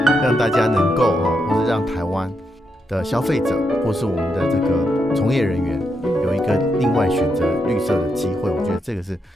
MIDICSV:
0, 0, Header, 1, 2, 480
1, 0, Start_track
1, 0, Key_signature, 3, "major"
1, 0, Tempo, 470219
1, 66, Time_signature, 6, 3, 24, 8
1, 1027, Tempo, 493421
1, 2947, Tempo, 477707
1, 4387, Tempo, 463320
1, 8928, End_track
2, 0, Start_track
2, 0, Title_t, "Grand piano"
2, 0, Program_c, 0, 0
2, 0, Control_c, 0, 64, 127
2, 68, Note_on_c, 0, 90, 98
2, 76, Note_on_c, 0, 50, 77
2, 80, Control_c, 0, 64, 0
2, 82, Note_on_c, 0, 78, 83
2, 199, Note_on_c, 0, 62, 63
2, 280, Control_c, 0, 64, 127
2, 309, Note_on_c, 0, 66, 64
2, 381, Note_off_c, 0, 62, 0
2, 428, Note_on_c, 0, 62, 57
2, 496, Note_off_c, 0, 66, 0
2, 516, Note_off_c, 0, 78, 0
2, 542, Note_off_c, 0, 90, 0
2, 544, Note_on_c, 0, 88, 85
2, 553, Note_on_c, 0, 76, 68
2, 555, Note_on_c, 0, 66, 60
2, 616, Note_off_c, 0, 62, 0
2, 674, Note_on_c, 0, 62, 50
2, 741, Note_off_c, 0, 66, 0
2, 766, Note_off_c, 0, 50, 0
2, 772, Note_off_c, 0, 76, 0
2, 781, Note_on_c, 0, 86, 90
2, 784, Note_off_c, 0, 88, 0
2, 789, Note_off_c, 0, 62, 0
2, 791, Control_c, 0, 64, 0
2, 796, Note_on_c, 0, 52, 67
2, 798, Note_on_c, 0, 74, 67
2, 921, Note_on_c, 0, 59, 49
2, 1014, Control_c, 0, 64, 127
2, 1018, Note_off_c, 0, 74, 0
2, 1026, Note_off_c, 0, 86, 0
2, 1027, Note_on_c, 0, 85, 83
2, 1040, Note_on_c, 0, 73, 61
2, 1042, Note_on_c, 0, 68, 51
2, 1105, Note_off_c, 0, 59, 0
2, 1155, Note_on_c, 0, 59, 50
2, 1222, Note_off_c, 0, 68, 0
2, 1253, Note_off_c, 0, 73, 0
2, 1263, Note_off_c, 0, 85, 0
2, 1264, Note_on_c, 0, 83, 78
2, 1275, Note_on_c, 0, 68, 49
2, 1276, Note_on_c, 0, 71, 54
2, 1339, Note_off_c, 0, 59, 0
2, 1394, Note_on_c, 0, 59, 46
2, 1460, Note_off_c, 0, 68, 0
2, 1488, Note_off_c, 0, 52, 0
2, 1493, Note_off_c, 0, 71, 0
2, 1503, Note_off_c, 0, 83, 0
2, 1505, Note_on_c, 0, 81, 68
2, 1508, Note_off_c, 0, 59, 0
2, 1512, Note_on_c, 0, 64, 44
2, 1513, Note_on_c, 0, 69, 54
2, 1514, Note_on_c, 0, 57, 52
2, 1514, Note_on_c, 0, 61, 42
2, 1515, Control_c, 0, 64, 0
2, 1709, Control_c, 0, 64, 127
2, 2012, Note_off_c, 0, 57, 0
2, 2083, Note_off_c, 0, 64, 0
2, 2084, Note_off_c, 0, 61, 0
2, 2232, Control_c, 0, 64, 0
2, 2672, Note_off_c, 0, 69, 0
2, 2707, Note_off_c, 0, 81, 0
2, 2952, Note_on_c, 0, 57, 51
2, 3082, Note_on_c, 0, 61, 41
2, 3182, Control_c, 0, 64, 127
2, 3186, Note_on_c, 0, 69, 59
2, 3197, Note_on_c, 0, 64, 44
2, 3269, Note_off_c, 0, 61, 0
2, 3302, Note_on_c, 0, 71, 55
2, 3309, Note_off_c, 0, 69, 0
2, 3314, Note_on_c, 0, 61, 42
2, 3387, Note_off_c, 0, 64, 0
2, 3421, Note_on_c, 0, 73, 73
2, 3427, Note_off_c, 0, 71, 0
2, 3437, Note_on_c, 0, 64, 49
2, 3505, Note_off_c, 0, 61, 0
2, 3562, Note_on_c, 0, 61, 38
2, 3653, Note_off_c, 0, 57, 0
2, 3658, Note_off_c, 0, 64, 0
2, 3666, Note_off_c, 0, 73, 0
2, 3666, Note_on_c, 0, 74, 72
2, 3677, Note_off_c, 0, 61, 0
2, 3677, Note_on_c, 0, 68, 54
2, 3679, Control_c, 0, 64, 0
2, 3679, Note_on_c, 0, 59, 52
2, 3782, Note_off_c, 0, 59, 0
2, 3797, Note_on_c, 0, 59, 37
2, 3902, Control_c, 0, 64, 127
2, 3906, Note_off_c, 0, 68, 0
2, 3921, Note_on_c, 0, 68, 45
2, 3985, Note_off_c, 0, 59, 0
2, 4033, Note_on_c, 0, 64, 40
2, 4106, Note_off_c, 0, 68, 0
2, 4146, Note_off_c, 0, 74, 0
2, 4147, Note_on_c, 0, 76, 70
2, 4162, Note_on_c, 0, 68, 56
2, 4165, Note_on_c, 0, 59, 38
2, 4222, Note_off_c, 0, 64, 0
2, 4259, Note_off_c, 0, 68, 0
2, 4274, Note_on_c, 0, 68, 44
2, 4347, Note_off_c, 0, 59, 0
2, 4376, Note_on_c, 0, 73, 74
2, 4385, Note_off_c, 0, 76, 0
2, 4387, Note_on_c, 0, 49, 47
2, 4389, Note_off_c, 0, 68, 0
2, 4390, Note_on_c, 0, 64, 55
2, 4395, Control_c, 0, 64, 0
2, 4509, Note_on_c, 0, 61, 40
2, 4573, Control_c, 0, 64, 127
2, 4606, Note_off_c, 0, 64, 0
2, 4609, Note_on_c, 0, 71, 71
2, 4621, Note_on_c, 0, 64, 40
2, 4622, Note_off_c, 0, 73, 0
2, 4623, Note_on_c, 0, 62, 50
2, 4700, Note_off_c, 0, 61, 0
2, 4743, Note_on_c, 0, 57, 44
2, 4817, Note_off_c, 0, 64, 0
2, 4848, Note_off_c, 0, 62, 0
2, 4853, Note_on_c, 0, 69, 60
2, 4858, Note_off_c, 0, 71, 0
2, 4872, Note_on_c, 0, 61, 44
2, 4938, Note_off_c, 0, 57, 0
2, 4983, Note_on_c, 0, 64, 39
2, 5091, Note_off_c, 0, 64, 0
2, 5094, Note_off_c, 0, 49, 0
2, 5095, Note_off_c, 0, 61, 0
2, 5099, Note_on_c, 0, 73, 63
2, 5102, Note_off_c, 0, 69, 0
2, 5107, Note_on_c, 0, 64, 51
2, 5110, Note_on_c, 0, 49, 43
2, 5120, Control_c, 0, 64, 0
2, 5230, Note_on_c, 0, 61, 38
2, 5338, Note_off_c, 0, 64, 0
2, 5354, Note_on_c, 0, 64, 43
2, 5424, Note_off_c, 0, 61, 0
2, 5477, Note_on_c, 0, 57, 37
2, 5546, Note_off_c, 0, 64, 0
2, 5591, Note_on_c, 0, 61, 40
2, 5668, Note_off_c, 0, 57, 0
2, 5706, Note_on_c, 0, 64, 41
2, 5785, Note_off_c, 0, 61, 0
2, 5813, Note_off_c, 0, 49, 0
2, 5830, Note_off_c, 0, 73, 0
2, 5831, Note_off_c, 0, 64, 0
2, 5831, Note_on_c, 0, 59, 47
2, 5938, Note_off_c, 0, 59, 0
2, 5954, Note_on_c, 0, 59, 40
2, 6046, Control_c, 0, 64, 127
2, 6069, Note_on_c, 0, 71, 66
2, 6081, Note_on_c, 0, 66, 43
2, 6146, Note_off_c, 0, 59, 0
2, 6186, Note_on_c, 0, 73, 52
2, 6192, Note_off_c, 0, 71, 0
2, 6195, Note_on_c, 0, 62, 41
2, 6269, Note_off_c, 0, 66, 0
2, 6309, Note_off_c, 0, 73, 0
2, 6316, Note_on_c, 0, 74, 66
2, 6329, Note_on_c, 0, 59, 44
2, 6386, Note_off_c, 0, 62, 0
2, 6431, Note_on_c, 0, 78, 50
2, 6434, Note_off_c, 0, 74, 0
2, 6440, Note_on_c, 0, 66, 36
2, 6513, Note_off_c, 0, 59, 0
2, 6535, Note_on_c, 0, 76, 68
2, 6551, Note_on_c, 0, 49, 57
2, 6552, Note_off_c, 0, 78, 0
2, 6552, Note_on_c, 0, 70, 55
2, 6557, Note_off_c, 0, 66, 0
2, 6561, Control_c, 0, 64, 0
2, 6669, Note_on_c, 0, 58, 42
2, 6770, Control_c, 0, 64, 127
2, 6793, Note_on_c, 0, 66, 46
2, 6866, Note_off_c, 0, 58, 0
2, 6891, Note_off_c, 0, 70, 0
2, 6899, Note_on_c, 0, 80, 59
2, 6908, Note_off_c, 0, 76, 0
2, 6909, Note_on_c, 0, 61, 42
2, 6989, Note_off_c, 0, 66, 0
2, 7012, Note_on_c, 0, 78, 67
2, 7021, Note_on_c, 0, 58, 42
2, 7022, Note_on_c, 0, 70, 52
2, 7030, Note_off_c, 0, 80, 0
2, 7108, Note_off_c, 0, 61, 0
2, 7145, Note_on_c, 0, 66, 42
2, 7224, Note_off_c, 0, 58, 0
2, 7251, Note_on_c, 0, 74, 72
2, 7255, Note_off_c, 0, 70, 0
2, 7259, Note_off_c, 0, 49, 0
2, 7265, Note_on_c, 0, 50, 56
2, 7268, Note_off_c, 0, 78, 0
2, 7274, Note_off_c, 0, 66, 0
2, 7289, Control_c, 0, 64, 0
2, 7376, Note_on_c, 0, 71, 55
2, 7388, Note_off_c, 0, 74, 0
2, 7389, Note_on_c, 0, 59, 40
2, 7460, Control_c, 0, 64, 127
2, 7497, Note_on_c, 0, 73, 73
2, 7508, Note_on_c, 0, 66, 42
2, 7511, Note_off_c, 0, 71, 0
2, 7512, Note_on_c, 0, 64, 56
2, 7590, Note_off_c, 0, 59, 0
2, 7634, Note_on_c, 0, 59, 44
2, 7710, Note_off_c, 0, 66, 0
2, 7738, Note_on_c, 0, 71, 69
2, 7743, Note_off_c, 0, 64, 0
2, 7749, Note_on_c, 0, 66, 44
2, 7752, Note_off_c, 0, 73, 0
2, 7832, Note_off_c, 0, 59, 0
2, 7859, Note_on_c, 0, 73, 51
2, 7872, Note_off_c, 0, 71, 0
2, 7874, Note_on_c, 0, 59, 45
2, 7949, Note_off_c, 0, 66, 0
2, 7985, Note_off_c, 0, 50, 0
2, 7985, Note_on_c, 0, 74, 82
2, 7991, Note_off_c, 0, 73, 0
2, 7999, Note_on_c, 0, 66, 59
2, 8001, Note_on_c, 0, 50, 47
2, 8017, Control_c, 0, 64, 0
2, 8070, Note_off_c, 0, 59, 0
2, 8099, Note_off_c, 0, 66, 0
2, 8236, Note_on_c, 0, 59, 50
2, 8346, Note_on_c, 0, 66, 47
2, 8426, Note_off_c, 0, 59, 0
2, 8476, Note_on_c, 0, 59, 40
2, 8539, Note_off_c, 0, 66, 0
2, 8582, Note_on_c, 0, 73, 54
2, 8583, Note_off_c, 0, 74, 0
2, 8590, Note_on_c, 0, 66, 49
2, 8663, Note_off_c, 0, 59, 0
2, 8686, Note_off_c, 0, 50, 0
2, 8693, Note_on_c, 0, 71, 58
2, 8703, Note_on_c, 0, 56, 55
2, 8704, Note_off_c, 0, 73, 0
2, 8708, Note_off_c, 0, 66, 0
2, 8818, Note_off_c, 0, 71, 0
2, 8820, Note_on_c, 0, 69, 55
2, 8833, Note_on_c, 0, 59, 49
2, 8888, Control_c, 0, 64, 127
2, 8928, Note_off_c, 0, 56, 0
2, 8928, Note_off_c, 0, 59, 0
2, 8928, Note_off_c, 0, 69, 0
2, 8928, End_track
0, 0, End_of_file